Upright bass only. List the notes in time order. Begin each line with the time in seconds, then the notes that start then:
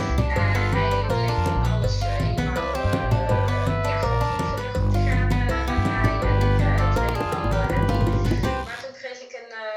0.09 C2
0.36 G1
1.09 A#1
1.37 F2
1.55 A#1
1.82 G1
2.19 A1
2.38 B1
2.56 C2
2.84 G2
3.02 A1
3.29 G1
4.03 A#1
4.30 F2
4.48 G#1
4.76 G1
5.49 C2
5.77 G2
5.95 G#1
6.23 G1
7.24 F2
7.42 G#1
7.69 G1
8.43 C2